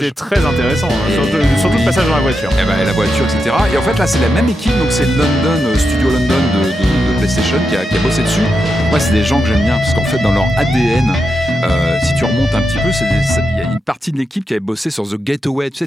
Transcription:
0.35 picked electric bass E1, overdriven electric guitar E2 B2 E3, lead electric guitar B4, kick, closed hi-hat
0.69 picked electric bass E1, overdriven electric guitar E2 B2, closed hi-hat
0.89 picked electric bass A1, overdriven electric guitar A2 E3 A3, lead electric guitar D5, snare, closed hi-hat
1.23 muted picked electric bass stroke, muted overdriven electric guitar stroke, closed hi-hat
1.42 picked electric bass G1, overdriven electric guitar G2 D3 G3, lead electric guitar E5, kick, closed hi-hat
1.77 picked electric bass E1, overdriven electric guitar E2 B2, closed hi-hat
1.96 picked electric bass A#1, overdriven electric guitar A#2 F3 A#3, lead electric guitar D5, snare, closed hi-hat
2.29 lead electric guitar C#5, muted overdriven electric guitar stroke, muted picked electric bass stroke, closed hi-hat
2.50 picked electric bass A1, overdriven electric guitar A2 E3 A3, kick, closed hi-hat
2.84 picked electric bass A1, overdriven electric guitar A2 E3, closed hi-hat
3.04 picked electric bass D2, overdriven electric guitar D3 A3 D4, snare, closed hi-hat
3.38 muted overdriven electric guitar stroke, muted picked electric bass stroke, closed hi-hat
3.58 picked electric bass C2, overdriven electric guitar C3 G3 C4, kick, closed hi-hat
3.93 picked electric bass A1, overdriven electric guitar A2 E3, closed hi-hat
4.13 picked electric bass D#2, overdriven electric guitar D#3 A#3 D#4, snare, closed hi-hat
4.47 muted overdriven electric guitar stroke, muted picked electric bass stroke, closed hi-hat
4.66 picked electric bass B1, overdriven electric guitar B2 F#3 B3, lead electric guitar B4, kick, closed hi-hat
5.01 picked electric bass B1, overdriven electric guitar B2 F#3, closed hi-hat
5.20 picked electric bass E2, overdriven electric guitar E3 B3 E4, lead electric guitar D5, snare, closed hi-hat
5.54 muted overdriven electric guitar stroke, muted picked electric bass stroke, closed hi-hat
5.74 picked electric bass D2, overdriven electric guitar D3 A3 D4, lead electric guitar D#5, kick, closed hi-hat
6.08 picked electric bass B1, overdriven electric guitar B2 F#3, closed hi-hat
6.29 picked electric bass F2, overdriven electric guitar F3 C4 F4, lead electric guitar D5, snare, closed hi-hat
6.62 lead electric guitar D#5, muted overdriven electric guitar stroke, muted picked electric bass stroke, closed hi-hat
6.82 picked electric bass B1, overdriven electric guitar B2 F#3 B3, kick, closed hi-hat
7.17 picked electric bass B1, overdriven electric guitar B2 F#3, closed hi-hat
7.37 picked electric bass E2, overdriven electric guitar E3 B3 E4, snare, closed hi-hat
7.71 muted picked electric bass stroke, muted overdriven electric guitar stroke, closed hi-hat
7.91 picked electric bass A1, overdriven electric guitar A2 E3 A3, snare
8.25 lead electric guitar D5, snare
8.45 lead electric guitar E5, mid tom
8.64 snare
8.80 floor tom
8.91 snare
8.99 picked electric bass E1, overdriven electric guitar E2 B2, lead electric guitar D5
9.34 overdriven electric guitar E2 B2
9.53 picked electric bass C#2, overdriven electric guitar E2 C#3, lead electric guitar E5
9.87 picked electric bass E1, overdriven electric guitar E2 C#3
10.07 overdriven electric guitar E2 B2, lead electric guitar E5
10.25 picked electric bass G#1
10.42 overdriven electric guitar E2 B2
10.61 overdriven electric guitar E2 C#3, lead electric guitar G#5
10.94 picked electric bass G#1, overdriven electric guitar E2 C#3
11.14 picked electric bass E1, overdriven electric guitar E2 B2, lead electric guitar E5
11.48 overdriven electric guitar E2 B2
11.69 picked electric bass C#2, overdriven electric guitar E2 C#3, lead electric guitar E5
12.02 picked electric bass E1, overdriven electric guitar E2 C#3
12.23 overdriven electric guitar E2 B2, lead electric guitar D5
12.39 picked electric bass G#1
12.56 overdriven electric guitar E2 B2
12.76 overdriven electric guitar E2 C#3, lead electric guitar E5
13.10 picked electric bass G#1, overdriven electric guitar E2 C#3
13.29 picked electric bass E1, overdriven electric guitar E2 B2
13.63 overdriven electric guitar E2 B2

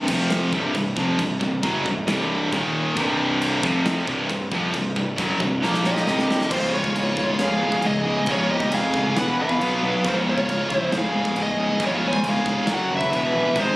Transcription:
0.08 picked electric bass F1, distorted electric guitar F2 C3 F3, kick, crash
0.30 snare, crash
0.52 picked electric bass C1, distorted electric guitar C2 G2 C3, kick
0.75 picked electric bass C1, distorted electric guitar C2 G2, kick, crash
0.97 picked electric bass F1, distorted electric guitar F2 C3 F3, kick
1.19 picked electric bass C1, distorted electric guitar C2 G2, kick, crash
1.41 picked electric bass C1, distorted electric guitar C2 G2, kick
1.63 picked electric bass F#1, distorted electric guitar F#2 C#3 F#3, kick, crash
1.86 picked electric bass C1, distorted electric guitar C2 G2, kick
2.07 picked electric bass C1, distorted electric guitar C2 G2 C3, snare, crash
2.52 picked electric bass D#1, distorted electric guitar D#2 A#2 D#3, kick, crash
2.95 picked electric bass C1, distorted electric guitar C2 G2 C3, kick, crash
3.42 crash
3.63 picked electric bass F1, distorted electric guitar F2 C3 F3, kick
3.86 snare, crash
4.06 picked electric bass C1, distorted electric guitar C2 G2 C3, kick
4.29 picked electric bass C1, distorted electric guitar C2 G2, kick, crash
4.51 picked electric bass F1, distorted electric guitar F2 C3 F3, kick
4.74 picked electric bass C1, distorted electric guitar C2 G2, kick, crash
4.96 picked electric bass C1, distorted electric guitar C2 G2, kick
5.18 picked electric bass F#1, distorted electric guitar F#2 C#3 F#3, kick, crash
5.40 picked electric bass C1, distorted electric guitar C2 G2, kick
5.63 picked electric bass A#1, distorted electric guitar A#2 F3 A#3, snare
5.74 snare
5.84 lead electric guitar G4 D#5, snare
5.96 snare
6.07 picked electric bass C1, distorted electric guitar C2 G2 C3, snare
6.19 snare
6.31 snare
6.41 snare
6.50 picked electric bass C#1, distorted electric guitar C#2 G#2 C#3, lead electric guitar C5, kick, crash
6.55 lead electric guitar F4
6.74 distorted electric guitar C#2 G#2, lead electric guitar F4 C#5
6.84 distorted electric guitar C#2 G#2, kick
6.96 picked electric bass C#1, distorted electric guitar C#2 G#2, crash
7.17 picked electric bass C#1, distorted electric guitar C#2 G#2, kick
7.30 distorted electric guitar C#2 G#2
7.39 picked electric bass C#1, distorted electric guitar C#2 G#2 C#3, lead electric guitar G#4, snare, crash
7.43 lead electric guitar F5
7.63 picked electric bass C#1, distorted electric guitar C#2 G#2
7.72 distorted electric guitar C#2 G#2, kick
7.82 picked electric bass C#1, distorted electric guitar C#2 G#2, crash
7.86 lead electric guitar G#4 D#5
8.05 distorted electric guitar C#2 G#2 C#3
8.18 distorted electric guitar C#2 G#2
8.26 picked electric bass C#1, distorted electric guitar C#2 G#2 C#3, lead electric guitar F4, kick, crash
8.31 lead electric guitar C#5
8.50 distorted electric guitar C#2 G#2, lead electric guitar G4 D#5
8.60 distorted electric guitar C#2 G#2, kick
8.72 picked electric bass F1, distorted electric guitar C#2 G#2, lead electric guitar G#4 F5, crash
8.93 distorted electric guitar C#2 G#2, kick
9.04 distorted electric guitar C#2 G#2
9.16 picked electric bass E1, distorted electric guitar E2 B2 E3, lead electric guitar F#5, snare, crash
9.20 lead electric guitar B4
9.39 picked electric bass E1, distorted electric guitar E2 B2, lead electric guitar B4 F5
9.49 distorted electric guitar E2 B2, kick
9.59 picked electric bass B1, distorted electric guitar B2 F#3 B3, crash
9.83 picked electric bass B1, distorted electric guitar B2 F#3 B3
9.94 distorted electric guitar B2 F#3
10.04 picked electric bass C#1, distorted electric guitar C#2 G#2 C#3, lead electric guitar F4, kick, crash
10.09 lead electric guitar C5
10.27 distorted electric guitar C#2 G#2, lead electric guitar C#5
10.31 lead electric guitar F4
10.38 distorted electric guitar C#2 G#2, kick
10.48 picked electric bass C#1, distorted electric guitar C#2 G#2, crash
10.70 picked electric bass C#1, distorted electric guitar C#2 G#2, lead electric guitar E4, kick
10.77 lead electric guitar C5
10.81 distorted electric guitar C#2 G#2
10.91 picked electric bass C#1, distorted electric guitar C#2 G#2 C#3, snare, crash
10.98 lead electric guitar G#4 F5
11.13 picked electric bass C#1, distorted electric guitar C#2 G#2
11.24 distorted electric guitar C#2 G#2, kick
11.35 picked electric bass C#1, distorted electric guitar C#2 G#2, crash
11.42 lead electric guitar G#4 D#5
11.56 distorted electric guitar C#2 G#2 C#3
11.70 distorted electric guitar C#2 G#2
11.80 picked electric bass C#1, distorted electric guitar C#2 G#2 C#3, kick, crash
11.86 lead electric guitar F4 C#5
12.03 distorted electric guitar C#2 G#2
12.08 lead electric guitar C5 G#5
12.12 distorted electric guitar C#2 G#2, kick
12.24 picked electric bass G1, distorted electric guitar C#2 G#2, crash
12.29 lead electric guitar G#4 F5
12.45 distorted electric guitar C#2 G#2, kick
12.57 distorted electric guitar C#2 G#2
12.67 picked electric bass F#1, distorted electric guitar F#2 C#3 F#3, snare, crash
12.74 lead electric guitar C#5 F#5
12.90 picked electric bass F#1, distorted electric guitar F#2 C#3
12.95 lead electric guitar B4 E5
13.01 distorted electric guitar F#2 C#3, kick
13.12 picked electric bass E1, distorted electric guitar E2 B2 E3, crash
13.34 picked electric bass A#1, distorted electric guitar E2 B2 E3
13.44 distorted electric guitar E2 B2
13.55 picked electric bass G#1, distorted electric guitar G#2 D#3 G#3, kick, crash
13.60 lead electric guitar D#4 C5

